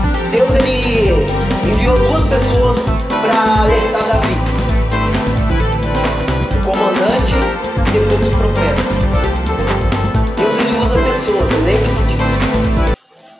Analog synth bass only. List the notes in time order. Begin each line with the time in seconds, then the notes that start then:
0.49 G1
0.59 G1
1.40 F1
1.63 G1
1.96 G1
2.64 A#1
2.87 A1
4.13 A1
4.23 A1
5.04 G1
5.26 A1
5.60 A1
6.28 C2
6.51 G1
7.77 G1
7.87 G1
8.68 F1
8.90 G1
9.24 C2
9.46 D2
9.58 G1
10.14 A1
11.40 A1
11.50 A1
12.31 G1
12.54 A1
12.87 A1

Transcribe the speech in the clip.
Deus ele enviou duas pessoas para alertar Davi? O comandante e depois o profeta. Deus ele usa pessoas, lembre-se disso.